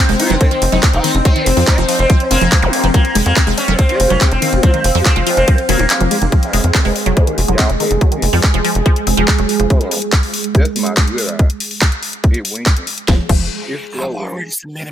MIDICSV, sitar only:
0, 0, Header, 1, 2, 480
1, 0, Start_track
1, 0, Tempo, 422535
1, 1422, Time_signature, 4, 2, 24, 8
1, 16530, End_track
2, 0, Start_track
2, 0, Title_t, "Sitar"
2, 0, Program_c, 0, 104
2, 222, Note_on_c, 0, 63, 96
2, 381, Note_off_c, 0, 63, 0
2, 462, Note_on_c, 0, 60, 94
2, 701, Note_off_c, 0, 60, 0
2, 822, Note_on_c, 0, 63, 90
2, 981, Note_off_c, 0, 63, 0
2, 1062, Note_on_c, 0, 63, 89
2, 1301, Note_off_c, 0, 63, 0
2, 1422, Note_on_c, 0, 60, 94
2, 1740, Note_off_c, 0, 60, 0
2, 1902, Note_on_c, 0, 63, 95
2, 2141, Note_off_c, 0, 63, 0
2, 2262, Note_on_c, 0, 60, 99
2, 2501, Note_off_c, 0, 60, 0
2, 2622, Note_on_c, 0, 58, 102
2, 3246, Note_off_c, 0, 58, 0
2, 3342, Note_on_c, 0, 58, 103
2, 3581, Note_off_c, 0, 58, 0
2, 3702, Note_on_c, 0, 58, 100
2, 3941, Note_off_c, 0, 58, 0
2, 4062, Note_on_c, 0, 61, 91
2, 4221, Note_off_c, 0, 61, 0
2, 4302, Note_on_c, 0, 60, 97
2, 4541, Note_off_c, 0, 60, 0
2, 4662, Note_on_c, 0, 61, 84
2, 4821, Note_off_c, 0, 61, 0
2, 4902, Note_on_c, 0, 60, 96
2, 5141, Note_off_c, 0, 60, 0
2, 5262, Note_on_c, 0, 60, 96
2, 5580, Note_off_c, 0, 60, 0
2, 5742, Note_on_c, 0, 60, 96
2, 5981, Note_off_c, 0, 60, 0
2, 6102, Note_on_c, 0, 60, 100
2, 6341, Note_off_c, 0, 60, 0
2, 6462, Note_on_c, 0, 58, 101
2, 7086, Note_off_c, 0, 58, 0
2, 16530, End_track
0, 0, End_of_file